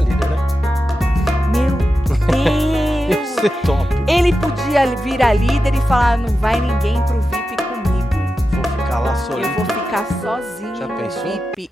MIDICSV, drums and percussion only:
0, 0, Header, 1, 2, 480
1, 0, Start_track
1, 0, Tempo, 526316
1, 1641, Time_signature, 4, 2, 24, 8
1, 10529, End_track
2, 0, Start_track
2, 0, Title_t, "Drums"
2, 94, Note_on_c, 9, 64, 74
2, 102, Note_on_c, 9, 69, 33
2, 185, Note_off_c, 9, 64, 0
2, 193, Note_off_c, 9, 69, 0
2, 199, Note_on_c, 9, 38, 90
2, 207, Note_on_c, 9, 69, 42
2, 290, Note_off_c, 9, 38, 0
2, 298, Note_off_c, 9, 69, 0
2, 343, Note_on_c, 9, 69, 23
2, 434, Note_off_c, 9, 69, 0
2, 447, Note_on_c, 9, 69, 71
2, 538, Note_off_c, 9, 69, 0
2, 583, Note_on_c, 9, 69, 32
2, 674, Note_off_c, 9, 69, 0
2, 688, Note_on_c, 9, 69, 42
2, 779, Note_off_c, 9, 69, 0
2, 814, Note_on_c, 9, 38, 32
2, 822, Note_on_c, 9, 69, 24
2, 905, Note_off_c, 9, 38, 0
2, 913, Note_off_c, 9, 69, 0
2, 918, Note_on_c, 9, 36, 99
2, 926, Note_on_c, 9, 69, 76
2, 1009, Note_off_c, 9, 36, 0
2, 1017, Note_off_c, 9, 69, 0
2, 1055, Note_on_c, 9, 64, 57
2, 1063, Note_on_c, 9, 69, 35
2, 1146, Note_off_c, 9, 64, 0
2, 1154, Note_off_c, 9, 69, 0
2, 1161, Note_on_c, 9, 38, 91
2, 1168, Note_on_c, 9, 69, 41
2, 1252, Note_off_c, 9, 38, 0
2, 1259, Note_off_c, 9, 69, 0
2, 1303, Note_on_c, 9, 69, 21
2, 1394, Note_off_c, 9, 69, 0
2, 1408, Note_on_c, 9, 69, 77
2, 1499, Note_off_c, 9, 69, 0
2, 1536, Note_on_c, 9, 64, 77
2, 1543, Note_on_c, 9, 69, 33
2, 1627, Note_off_c, 9, 64, 0
2, 1635, Note_off_c, 9, 69, 0
2, 1639, Note_on_c, 9, 36, 108
2, 1649, Note_on_c, 9, 69, 40
2, 1730, Note_off_c, 9, 36, 0
2, 1741, Note_off_c, 9, 69, 0
2, 1782, Note_on_c, 9, 69, 21
2, 1873, Note_off_c, 9, 69, 0
2, 1878, Note_on_c, 9, 36, 97
2, 1885, Note_on_c, 9, 69, 74
2, 1969, Note_off_c, 9, 36, 0
2, 1977, Note_off_c, 9, 69, 0
2, 2023, Note_on_c, 9, 69, 29
2, 2114, Note_off_c, 9, 69, 0
2, 2120, Note_on_c, 9, 38, 88
2, 2128, Note_on_c, 9, 69, 38
2, 2212, Note_off_c, 9, 38, 0
2, 2219, Note_off_c, 9, 69, 0
2, 2264, Note_on_c, 9, 69, 22
2, 2356, Note_off_c, 9, 69, 0
2, 2367, Note_on_c, 9, 69, 75
2, 2459, Note_off_c, 9, 69, 0
2, 2505, Note_on_c, 9, 69, 31
2, 2596, Note_off_c, 9, 69, 0
2, 2608, Note_on_c, 9, 69, 44
2, 2699, Note_off_c, 9, 69, 0
2, 2743, Note_on_c, 9, 69, 21
2, 2834, Note_off_c, 9, 69, 0
2, 2846, Note_on_c, 9, 69, 77
2, 2937, Note_off_c, 9, 69, 0
2, 2980, Note_on_c, 9, 69, 32
2, 3071, Note_off_c, 9, 69, 0
2, 3079, Note_on_c, 9, 38, 89
2, 3087, Note_on_c, 9, 69, 44
2, 3170, Note_off_c, 9, 38, 0
2, 3178, Note_off_c, 9, 69, 0
2, 3222, Note_on_c, 9, 69, 21
2, 3313, Note_off_c, 9, 69, 0
2, 3318, Note_on_c, 9, 36, 93
2, 3318, Note_on_c, 9, 64, 59
2, 3326, Note_on_c, 9, 69, 75
2, 3410, Note_off_c, 9, 36, 0
2, 3410, Note_off_c, 9, 64, 0
2, 3417, Note_off_c, 9, 69, 0
2, 3463, Note_on_c, 9, 69, 31
2, 3554, Note_off_c, 9, 69, 0
2, 3568, Note_on_c, 9, 69, 37
2, 3659, Note_off_c, 9, 69, 0
2, 3703, Note_on_c, 9, 69, 20
2, 3794, Note_off_c, 9, 69, 0
2, 3799, Note_on_c, 9, 36, 99
2, 3809, Note_on_c, 9, 69, 75
2, 3890, Note_off_c, 9, 36, 0
2, 3900, Note_off_c, 9, 69, 0
2, 3936, Note_on_c, 9, 64, 82
2, 3944, Note_on_c, 9, 69, 32
2, 4027, Note_off_c, 9, 64, 0
2, 4035, Note_off_c, 9, 69, 0
2, 4040, Note_on_c, 9, 38, 84
2, 4048, Note_on_c, 9, 69, 38
2, 4131, Note_off_c, 9, 38, 0
2, 4139, Note_off_c, 9, 69, 0
2, 4182, Note_on_c, 9, 69, 20
2, 4274, Note_off_c, 9, 69, 0
2, 4288, Note_on_c, 9, 69, 70
2, 4380, Note_off_c, 9, 69, 0
2, 4425, Note_on_c, 9, 69, 31
2, 4516, Note_off_c, 9, 69, 0
2, 4531, Note_on_c, 9, 69, 38
2, 4623, Note_off_c, 9, 69, 0
2, 4660, Note_on_c, 9, 38, 32
2, 4667, Note_on_c, 9, 69, 21
2, 4751, Note_off_c, 9, 38, 0
2, 4759, Note_off_c, 9, 69, 0
2, 4760, Note_on_c, 9, 36, 88
2, 4773, Note_on_c, 9, 69, 76
2, 4851, Note_off_c, 9, 36, 0
2, 4864, Note_off_c, 9, 69, 0
2, 4900, Note_on_c, 9, 64, 60
2, 4908, Note_on_c, 9, 69, 31
2, 4992, Note_off_c, 9, 64, 0
2, 4999, Note_off_c, 9, 69, 0
2, 5004, Note_on_c, 9, 38, 90
2, 5012, Note_on_c, 9, 69, 43
2, 5095, Note_off_c, 9, 38, 0
2, 5103, Note_off_c, 9, 69, 0
2, 5147, Note_on_c, 9, 69, 21
2, 5238, Note_off_c, 9, 69, 0
2, 5252, Note_on_c, 9, 69, 74
2, 5343, Note_off_c, 9, 69, 0
2, 5379, Note_on_c, 9, 64, 82
2, 5387, Note_on_c, 9, 69, 32
2, 5470, Note_off_c, 9, 64, 0
2, 5478, Note_off_c, 9, 69, 0
2, 5480, Note_on_c, 9, 36, 112
2, 5493, Note_on_c, 9, 69, 42
2, 5571, Note_off_c, 9, 36, 0
2, 5584, Note_off_c, 9, 69, 0
2, 5625, Note_on_c, 9, 69, 19
2, 5717, Note_off_c, 9, 69, 0
2, 5720, Note_on_c, 9, 36, 92
2, 5730, Note_on_c, 9, 69, 71
2, 5811, Note_off_c, 9, 36, 0
2, 5821, Note_off_c, 9, 69, 0
2, 5866, Note_on_c, 9, 69, 30
2, 5957, Note_off_c, 9, 69, 0
2, 5960, Note_on_c, 9, 38, 92
2, 5968, Note_on_c, 9, 69, 37
2, 6052, Note_off_c, 9, 38, 0
2, 6059, Note_off_c, 9, 69, 0
2, 6103, Note_on_c, 9, 69, 21
2, 6194, Note_off_c, 9, 69, 0
2, 6208, Note_on_c, 9, 69, 68
2, 6299, Note_off_c, 9, 69, 0
2, 6343, Note_on_c, 9, 69, 29
2, 6434, Note_off_c, 9, 69, 0
2, 6448, Note_on_c, 9, 69, 42
2, 6539, Note_off_c, 9, 69, 0
2, 6583, Note_on_c, 9, 69, 22
2, 6674, Note_off_c, 9, 69, 0
2, 6687, Note_on_c, 9, 69, 72
2, 6778, Note_off_c, 9, 69, 0
2, 6821, Note_on_c, 9, 69, 33
2, 6912, Note_off_c, 9, 69, 0
2, 6917, Note_on_c, 9, 38, 95
2, 6925, Note_on_c, 9, 69, 39
2, 7008, Note_off_c, 9, 38, 0
2, 7016, Note_off_c, 9, 69, 0
2, 7061, Note_on_c, 9, 69, 21
2, 7152, Note_off_c, 9, 69, 0
2, 7159, Note_on_c, 9, 36, 97
2, 7159, Note_on_c, 9, 64, 63
2, 7167, Note_on_c, 9, 69, 75
2, 7250, Note_off_c, 9, 36, 0
2, 7250, Note_off_c, 9, 64, 0
2, 7258, Note_off_c, 9, 69, 0
2, 7300, Note_on_c, 9, 69, 31
2, 7392, Note_off_c, 9, 69, 0
2, 7408, Note_on_c, 9, 69, 39
2, 7499, Note_off_c, 9, 69, 0
2, 7542, Note_on_c, 9, 69, 20
2, 7633, Note_off_c, 9, 69, 0
2, 7638, Note_on_c, 9, 36, 101
2, 7647, Note_on_c, 9, 69, 78
2, 7729, Note_off_c, 9, 36, 0
2, 7738, Note_off_c, 9, 69, 0
2, 7776, Note_on_c, 9, 64, 79
2, 7784, Note_on_c, 9, 69, 31
2, 7867, Note_off_c, 9, 64, 0
2, 7875, Note_off_c, 9, 69, 0
2, 7881, Note_on_c, 9, 38, 94
2, 7888, Note_on_c, 9, 69, 41
2, 7972, Note_off_c, 9, 38, 0
2, 7980, Note_off_c, 9, 69, 0
2, 8025, Note_on_c, 9, 69, 22
2, 8116, Note_off_c, 9, 69, 0
2, 8127, Note_on_c, 9, 69, 73
2, 8218, Note_off_c, 9, 69, 0
2, 8263, Note_on_c, 9, 69, 31
2, 8354, Note_off_c, 9, 69, 0
2, 8367, Note_on_c, 9, 69, 41
2, 8458, Note_off_c, 9, 69, 0
2, 8495, Note_on_c, 9, 38, 33
2, 8503, Note_on_c, 9, 69, 23
2, 8586, Note_off_c, 9, 38, 0
2, 8594, Note_off_c, 9, 69, 0
2, 8609, Note_on_c, 9, 69, 78
2, 8700, Note_off_c, 9, 69, 0
2, 8737, Note_on_c, 9, 64, 60
2, 8744, Note_on_c, 9, 69, 33
2, 8828, Note_off_c, 9, 64, 0
2, 8835, Note_off_c, 9, 69, 0
2, 8842, Note_on_c, 9, 38, 97
2, 8849, Note_on_c, 9, 69, 41
2, 8933, Note_off_c, 9, 38, 0
2, 8941, Note_off_c, 9, 69, 0
2, 8984, Note_on_c, 9, 69, 22
2, 9076, Note_off_c, 9, 69, 0
2, 9089, Note_on_c, 9, 69, 77
2, 9180, Note_off_c, 9, 69, 0
2, 9214, Note_on_c, 9, 64, 82
2, 9222, Note_on_c, 9, 69, 33
2, 9305, Note_off_c, 9, 64, 0
2, 9313, Note_off_c, 9, 69, 0
2, 10529, End_track
0, 0, End_of_file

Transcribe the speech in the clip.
líder, né? Meu Ia Deus! ser top. Ele podia virar líder e falar: não vai ninguém pro VIP comigo. Vou ficar lá solito. Eu vou ficar sozinho Já no pensou? VIP.